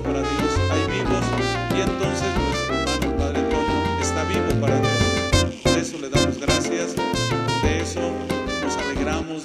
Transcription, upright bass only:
\new Staff \with { instrumentName = "Upright bass" } { \clef bass \time 4/4 \key f \major \tempo 4 = 182 b,,4. fis,4 b,,8 bes,,4~ | bes,,4. f,4. c,4~ | c,4. e,4 e,8 f,4~ | f,4. a,4. f,4 |
f,8 r8 f,8 r4 f,8 r8 f,8 | \key bes \major r4. bes,4. f,4~ | f,4. e,4 e,8 ees,4 | }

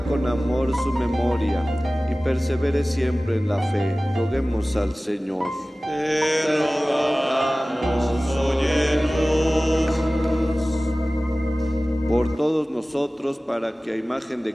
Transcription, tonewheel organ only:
\new Staff \with { instrumentName = "Tonewheel organ" } { \time 12/8 \key c \minor \tempo 4. = 51 <bes c' c''>1. | <bes ees' c''>4 r2. r8 <ces' f' des''>4. | <bes ees' c''>1. | }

